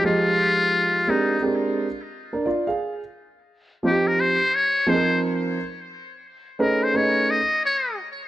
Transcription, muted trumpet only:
X:1
M:4/4
L:1/16
Q:"Swing 16ths" 1/4=87
K:Ebmix
V:1 name="Muted trumpet"
F6 E2 z8 | z6 G B c2 d2 c2 z2 | z6 B c ^c2 ^d2 c2 z2 |]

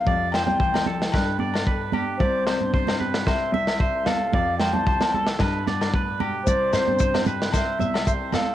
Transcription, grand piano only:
X:1
M:4/4
L:1/16
Q:"Swing 16ths" 1/4=112
K:C
V:1 name="Grand piano" clef=bass
F,,3 C,,4- C,, G,,2 G,,6 | C,,3 G,,6- G,, C,,6 | F,,3 C,,4- C,, G,,2 G,,6 | C,,3 G,,6- G,, C,,6 |]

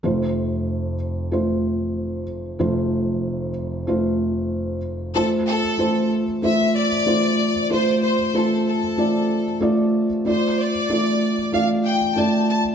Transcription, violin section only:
X:1
M:4/4
L:1/8
Q:1/4=94
K:F
V:1 name="Violin section"
z8 | z8 | A A2 z e d3 | c c A A3 z2 |
c d3 f g a a |]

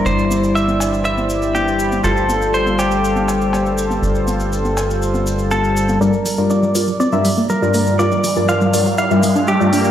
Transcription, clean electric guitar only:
X:1
M:4/4
L:1/8
Q:1/4=121
K:Gdor
V:1 name="Clean electric guitar"
c2 e2 e2 G2 | A2 c G4- G- | G6 A2 | B2 d2 d2 B2 |
d2 f2 f2 G2 |]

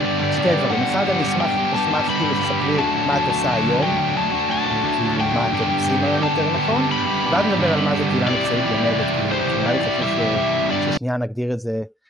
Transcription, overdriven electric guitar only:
X:1
M:4/4
L:1/16
Q:1/4=87
K:G
V:1 name="Overdriven electric guitar"
[G,,D,G,B,DG] [G,B,DG] [G,B,DG]2 [G,,D,G,B,DG]2 [G,B,DG] [G,B,DG]2 [G,B,DG] [G,B,DG] [G,B,DG] [G,,D,G,B,DG]2 [G,B,DG] [G,B,DG] | [D,F,A,DF] [A,DF] [F,A,DF]2 [D,F,A,DF]2 [F,A,DF] [A,DF]2 [A,DF] [F,A,DF] [A,DF] [D,F,A,DF]2 [F,A,DF] [A,DF] | [G,,D,G,B,DG] [G,B,DG] [G,B,DG]2 [G,,D,G,B,DG]2 [G,B,DG] [G,B,DG]2 [G,B,DG] [G,B,DG] [G,B,DG] [G,,D,G,B,DG]2 [G,B,DG] [G,B,DG] | [C,E,G,EG] [G,EG] [E,G,EG]2 [C,E,G,EG]2 [E,G,EG] [G,EG]2 [G,EG] [E,G,EG] [G,EG] [C,E,G,EG]2 [G,,D,G,B,DG] [G,B,DG] |]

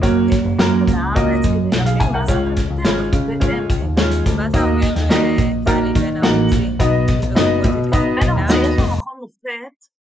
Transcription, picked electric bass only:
X:1
M:4/4
L:1/16
Q:1/4=106
K:F#
V:1 name="Picked electric bass" clef=bass
F,,,2 z F,,, F,,2 C,,2 C,,2 F,,2 B,,,2 ^B,,,2 | C,,3 C,, G,,,2 C,3 z C,, D,,3 =D,,2 | D,,2 z D,, D,2 A,,,2 A,,,2 D,2 =A,,,2 ^A,,,2 | B,,,3 B,,, F,,,2 B,,3 z B,,, D,,3 E,,,2 |]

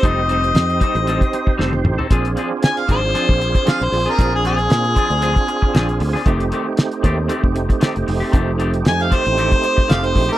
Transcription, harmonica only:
X:1
M:4/4
L:1/16
Q:"Swing 16ths" 1/4=116
K:Bb
V:1 name="Harmonica"
e12 z4 | z4 _a f c6 f c2 B- | B _A A12 z2 | z16 |
z4 _a f c6 f c2 B |]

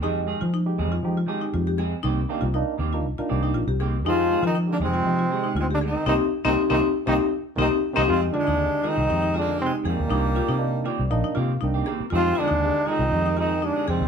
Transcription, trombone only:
X:1
M:4/4
L:1/16
Q:1/4=119
K:Fdor
V:1 name="Trombone"
z16 | z16 | F3 E2 D C6 C D E2 | E z2 E z E z2 E z3 E z2 E |
F2 D4 E4 D2 C2 B,2- | B,6 z8 z2 | F2 D4 E4 E2 D2 C2 |]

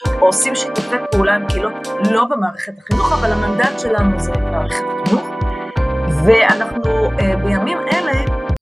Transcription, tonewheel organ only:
X:1
M:4/4
L:1/8
Q:"Swing 16ths" 1/4=84
K:Em
V:1 name="Tonewheel organ"
[_E,_B,CDG]3 [E,B,CDG] [E,B,CDG]2 z2 | [E,G,B,DF]3 [E,G,B,DF]2 [E,G,B,DF]3 | [_E,_B,CDG]3 [E,B,CDG] [E,B,CDG]4 |]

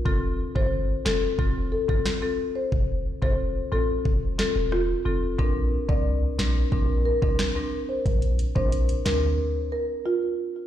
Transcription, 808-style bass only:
X:1
M:4/4
L:1/16
Q:1/4=90
K:F
V:1 name="808-style bass" clef=bass
F,,,3 G,,,3 F,,,2 F,,,3 G,,, z4 | F,,,3 F,,,3 A,,,2 F,,,3 E,,,3 F,,,2 | B,,,3 C,,3 B,,,2 B,,,3 C,, z4 | B,,,3 B,,,3 D,,2 z8 |]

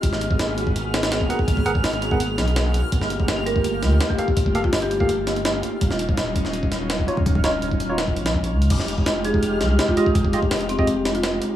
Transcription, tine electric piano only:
X:1
M:4/4
L:1/16
Q:1/4=166
K:Eb
V:1 name="Tine electric piano"
z12 z2 [_CAB_g] z | z2 [_CAB_g] z4 [CABg] z8 | z12 z2 [B,G=Af] z | z2 [B,G=Af] z4 [B,GAf] z8 |
z12 z2 [_G,EF_d] z | z2 [_G,EF_d] z4 [G,EFd] z8 | z12 z2 [A,FGe] z | z2 [A,FGe] z4 [A,FGe] z8 |]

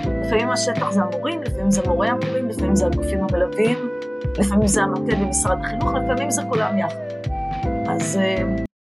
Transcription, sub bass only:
X:1
M:4/4
L:1/8
Q:"Swing 16ths" 1/4=83
K:Am
V:1 name="Sub bass" clef=bass
A,,, z3 G,,, z2 D,,- | D,, z3 C,, z C,, G,,, | A,,, z3 G,,, z2 A,,, |]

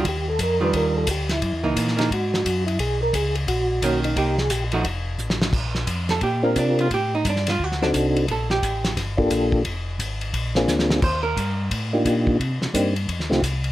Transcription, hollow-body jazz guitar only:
X:1
M:4/4
L:1/8
Q:"Swing" 1/4=175
K:Bb
V:1 name="Hollow-body jazz guitar"
z3 [E,G,DF]3 z2 | z [_F,B,E]2 [F,B,E] z4 | z6 [^D,^A,^C]2 | [B,EG] z2 [F,A,E_G] z4 |
z3 A G B, D F | G E D F ^F D z2 | A G3 z4 | z8 |
c B3 z4 | z8 |]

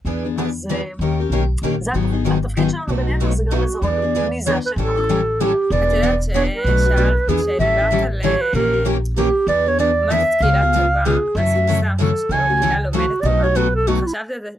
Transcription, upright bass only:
X:1
M:3/4
L:1/8
Q:"Swing" 1/4=191
K:E
V:1 name="Upright bass" clef=bass
E,,6 | D,,2 B,,,2 ^A,,,2 | G,,,6 | B,,,6 |
[K:Emix] E,,6 | A,,,6 | E,,,6 | B,,,4 E,,2 |
A,,,6 | ^A,,,6 | E,,6 | C,,6 |
F,,6 | C,,6 | B,,,6 |]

